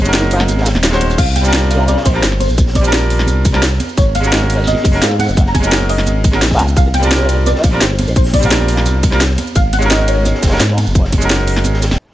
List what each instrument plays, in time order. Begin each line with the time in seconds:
Already playing: analog synth bass F#1, synth pluck D#5
0.02 grand piano G#3 C#4 D#4, shaker
0.07 grand piano F#4 A#4
0.14 snare, closed hi-hat, shaker
0.23 high conga
0.31 closed hi-hat, open hi-hat, ride, shaker
0.40 snare
0.48 analog synth bass G#1, closed hi-hat, high conga, shaker
0.58 snare
0.66 snare, closed hi-hat, ride, shaker
0.75 analog synth bass D#1, snare, high conga
0.83 snare, closed hi-hat, shaker
0.90 grand piano G#3 C#4 D#4 F#4 C5, snare, closed hi-hat
1.01 closed hi-hat, ride, high conga
1.10 closed hi-hat, shaker
1.18 analog synth bass C2, synth pluck F5, kick, closed hi-hat, crash, shaker
1.36 synth pluck G5, closed hi-hat, ride, high conga
1.41 grand piano G3 C4 D4, shaker
1.46 grand piano F4 A#4
1.53 snare, closed hi-hat, shaker
1.62 high conga
1.71 synth pluck F5, closed hi-hat, ride, shaker
1.88 synth pluck D5, closed hi-hat, high conga, shaker
1.97 snare
2.05 analog synth bass A#1, synth pluck C5, kick, closed hi-hat, ride, shaker
2.13 grand piano G3 C4 D4 F4 A#4, high conga
2.23 analog synth bass G1, snare, closed hi-hat, shaker
2.32 snare
2.40 synth pluck C5, closed hi-hat, open hi-hat, ride, high conga
2.50 analog synth bass A#1, shaker
2.58 kick, closed hi-hat, shaker
2.67 snare
2.75 synth pluck D5, kick, closed hi-hat, ride, high conga
2.81 grand piano G3 C4 D4, shaker
2.86 grand piano F4 A#4
2.93 snare, closed hi-hat, shaker
3.02 high conga
3.10 closed hi-hat, open hi-hat, ride, shaker
3.19 snare
3.27 analog synth bass C2, closed hi-hat, high conga, shaker
3.45 kick, closed hi-hat, ride, shaker
3.52 grand piano G3 C4 D4 F4 A#4, snare, high conga
3.63 snare, closed hi-hat, shaker
3.72 snare
3.80 closed hi-hat, ride, high conga
3.89 shaker
3.97 analog synth bass G#1, synth pluck C#5, kick, closed hi-hat, shaker
4.15 synth pluck F5, closed hi-hat, ride, high conga
4.20 grand piano G#3 C#4 D#4, shaker
4.25 grand piano F#4 A#4
4.32 snare, closed hi-hat, shaker
4.42 high conga
4.50 closed hi-hat, ride, shaker
4.67 synth pluck D#5, closed hi-hat, high conga, shaker
4.76 snare
4.85 analog synth bass F#1, kick, closed hi-hat, ride, shaker
4.92 grand piano G#3 C#4 D#4 F#4 A#4, high conga
5.02 analog synth bass G#2, synth pluck F5, snare, closed hi-hat, shaker
5.11 snare
5.19 synth pluck F#5, closed hi-hat, open hi-hat, ride, high conga
5.29 analog synth bass F#1, shaker
5.37 kick, closed hi-hat, shaker
5.46 synth pluck A#5, snare
5.54 synth pluck G#5, kick, closed hi-hat, ride, high conga
5.60 grand piano G#3 C#4 D#4, shaker
5.65 grand piano F#4 A#4
5.72 snare, closed hi-hat, shaker
5.81 high conga
5.89 synth pluck D#5, closed hi-hat, open hi-hat, ride, shaker
5.98 snare
6.06 analog synth bass G#1, closed hi-hat, high conga, shaker
6.24 kick, closed hi-hat, ride, shaker
6.32 grand piano G#3 C#4 D#4 F#4 A#4, snare, high conga
6.42 analog synth bass A#1, snare, closed hi-hat, shaker
6.47 kick, snare, closed hi-hat
6.51 snare, closed hi-hat
6.55 snare, closed hi-hat
6.59 analog synth bass C#2, closed hi-hat, ride, high conga
6.68 shaker
6.77 analog synth bass C2, synth pluck F5, kick, closed hi-hat, shaker
6.94 synth pluck G5, closed hi-hat, ride, high conga
6.99 grand piano G3 C4 D4, shaker
7.05 grand piano F4 A#4
7.11 snare, closed hi-hat, shaker
7.20 high conga
7.29 closed hi-hat, ride, shaker
7.46 synth pluck D5, closed hi-hat, high conga, shaker
7.56 snare
7.64 analog synth bass A#1, kick, closed hi-hat, ride, shaker
7.71 grand piano G3 C4 D4 F4 A#4, high conga
7.81 analog synth bass G1, synth pluck C5, snare, closed hi-hat, shaker
7.90 snare
7.99 closed hi-hat, open hi-hat, ride, high conga
8.08 analog synth bass A#1, shaker
8.16 synth pluck C5, kick, closed hi-hat, shaker
8.25 snare
8.33 synth pluck D5, kick, closed hi-hat, ride, high conga
8.39 grand piano G3 C4 D4, shaker
8.44 grand piano F4 A#4
8.50 snare, closed hi-hat, shaker
8.59 high conga
8.68 closed hi-hat, open hi-hat, ride, shaker
8.77 snare
8.86 analog synth bass C2, closed hi-hat, high conga, shaker
9.03 kick, closed hi-hat, ride, shaker
9.10 grand piano G3 C4 D4 F4 A#4, snare, high conga
9.21 snare, closed hi-hat, shaker
9.31 snare
9.38 closed hi-hat, ride, high conga
9.47 shaker
9.55 analog synth bass G#1, synth pluck F5, kick, closed hi-hat, shaker
9.73 synth pluck F#5, closed hi-hat, ride, high conga
9.79 grand piano G#3 C#4 D#4, shaker
9.84 grand piano F#4 A#4
9.90 synth pluck D#5, snare, closed hi-hat, shaker
10.00 high conga
10.08 synth pluck C#5, closed hi-hat, ride, shaker
10.25 closed hi-hat, high conga, shaker
10.35 snare
10.42 analog synth bass F#1, kick, snare, closed hi-hat, ride, shaker
10.47 grand piano G#3 C#4, snare, closed hi-hat
10.52 grand piano D#4 F#4 A#4, snare, closed hi-hat, high conga
10.57 snare, closed hi-hat
10.60 analog synth bass G#2, snare, closed hi-hat, shaker
10.69 snare
10.78 closed hi-hat, open hi-hat, ride, high conga
10.87 analog synth bass F#1, shaker
10.95 kick, closed hi-hat, shaker
11.04 snare
11.12 kick, closed hi-hat, ride, high conga, shaker
11.18 grand piano G#3 C#4 D#4, shaker
11.23 grand piano F#4 A#4
11.30 snare, closed hi-hat, shaker
11.39 high conga
11.48 closed hi-hat, open hi-hat, ride, shaker
11.56 snare
11.64 analog synth bass G#1, closed hi-hat, high conga, shaker
11.74 snare
11.82 snare, closed hi-hat, ride, shaker
11.91 analog synth bass D#1, snare, closed hi-hat, high conga